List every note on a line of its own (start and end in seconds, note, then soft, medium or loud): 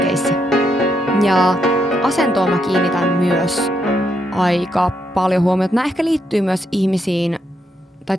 0.00 0.20 C#3 medium
0.00 0.24 A#3 medium
0.00 0.24 C#4 medium
0.00 0.24 F#4 medium
0.00 0.25 C#5 loud
0.24 0.50 A#3 medium
0.24 0.50 C#4 medium
0.24 0.50 F#4 medium
0.24 0.50 C#5 medium
0.52 0.78 A#3 medium
0.52 0.78 C#4 medium
0.52 0.78 F#4 medium
0.52 0.78 G#4 medium
0.80 1.05 A#3 medium
0.80 1.05 C#4 medium
0.80 1.05 F#4 medium
0.80 1.06 C#5 medium
1.07 1.33 A#3 medium
1.07 1.33 C#4 medium
1.07 1.33 F#4 medium
1.07 1.33 A#4 medium
1.36 1.61 A#3 medium
1.36 1.61 C#4 medium
1.36 1.61 F#4 medium
1.36 1.61 C#5 medium
1.63 2.42 C#3 medium
1.63 1.89 A#3 medium
1.63 1.89 C#4 medium
1.63 1.89 F#4 medium
1.63 1.89 A#4 medium
1.91 2.17 A#3 medium
1.91 2.17 C#4 medium
1.91 2.17 F#4 medium
1.91 2.17 D#5 medium
2.18 2.44 A#3 medium
2.18 2.44 C#4 medium
2.18 2.45 F#4 medium
2.18 2.44 C#5 medium
2.46 2.72 A#3 medium
2.46 2.72 C#4 medium
2.46 2.72 F#4 medium
2.46 2.72 G#4 medium
2.74 3.00 A#3 medium
2.74 3.00 C#4 medium
2.74 3.00 F#4 medium
2.74 3.00 C#5 medium
3.01 3.28 A#3 medium
3.01 3.28 C#4 medium
3.01 3.28 F#4 medium
3.01 3.28 C#5 medium
3.30 3.56 A#3 medium
3.30 3.56 C#4 medium
3.30 3.56 F#4 medium
3.30 3.56 C#5 medium
3.57 3.83 A#3 medium
3.57 3.83 C#4 medium
3.57 3.83 F#4 medium
3.57 3.83 A#4 medium
3.83 7.29 C#2 medium
3.83 7.27 G#3 medium
3.83 7.28 C#4 medium
3.83 7.29 F4 medium
3.87 7.31 C#5 medium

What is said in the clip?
keissi. Ja asentoon mä kiinnitän myös aika paljon huomiota. Nämä ehkä liittyy myös ihmisiin, tai